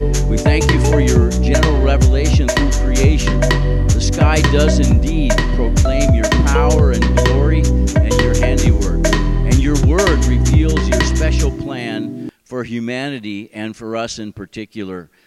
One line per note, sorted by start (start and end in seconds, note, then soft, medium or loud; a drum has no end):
0.00 0.36 F#1 loud
0.00 12.29 B3 medium
0.00 12.29 D4 medium
0.00 4.87 F#4 medium
0.00 1.12 A4 medium
0.00 8.62 D5 medium
0.14 shaker medium
0.37 shaker soft
0.46 0.56 A4 medium
0.46 kick loud
0.46 low woodblock soft
0.61 0.68 C#2 medium
0.61 0.66 A4 medium
0.61 shaker soft
0.69 1.15 B1 loud
0.69 cross-stick loud
0.84 1.31 A4 medium
0.84 shaker soft
0.92 low woodblock soft
1.08 shaker medium
1.16 2.32 B1 loud
1.16 4.87 B4 medium
1.16 kick loud
1.31 shaker soft
1.54 low woodblock medium
1.54 shaker medium
1.63 cross-stick loud
2.01 kick loud
2.01 shaker medium
2.25 shaker soft
2.33 kick loud
2.48 low woodblock medium
2.48 shaker soft
2.57 4.10 F#1 loud
2.57 cross-stick loud
2.72 shaker soft
2.95 shaker medium
3.04 kick loud
3.19 shaker soft
3.27 cross-stick medium
3.42 low woodblock medium
3.42 shaker medium
3.51 cross-stick loud
3.89 kick medium
3.89 shaker medium
4.13 shaker soft
4.21 kick loud
4.21 low woodblock soft
4.36 4.43 C#2 medium
4.36 shaker soft
4.44 4.90 B1 loud
4.44 cross-stick loud
4.59 shaker soft
4.68 low woodblock soft
4.83 shaker soft
4.91 6.07 E1 loud
4.91 12.29 E4 medium
4.91 12.29 G4 medium
4.91 kick loud
5.06 shaker soft
5.30 low woodblock medium
5.30 shaker medium
5.38 cross-stick loud
5.77 kick loud
5.77 shaker soft
5.85 6.10 E5 medium
6.00 shaker soft
6.09 kick loud
6.24 low woodblock medium
6.24 shaker soft
6.32 7.86 B1 medium
6.32 cross-stick loud
6.47 shaker soft
6.55 6.80 B4 medium
6.70 shaker soft
6.79 kick loud
6.94 shaker soft
7.02 cross-stick medium
7.17 7.82 B4 medium
7.17 low woodblock medium
7.17 shaker medium
7.26 cross-stick loud
7.64 shaker soft
7.87 shaker soft
7.96 kick loud
7.96 low woodblock soft
8.11 8.19 F#1 medium
8.11 8.43 B4 medium
8.11 shaker soft
8.19 8.65 E1 loud
8.19 cross-stick loud
8.34 shaker soft
8.43 low woodblock medium
8.58 shaker soft
8.66 9.82 E1 loud
8.66 12.29 E5 medium
8.66 kick loud
8.81 shaker soft
9.05 low woodblock medium
9.05 shaker medium
9.13 cross-stick loud
9.51 kick medium
9.51 shaker medium
9.75 shaker soft
9.83 kick loud
9.99 low woodblock medium
9.99 shaker medium
10.07 11.47 B1 loud
10.07 cross-stick loud
10.22 shaker soft
10.45 shaker soft
10.53 kick loud
10.69 shaker soft
10.77 cross-stick medium
10.92 low woodblock medium
10.92 shaker medium
11.00 cross-stick loud
11.16 shaker soft
11.39 shaker medium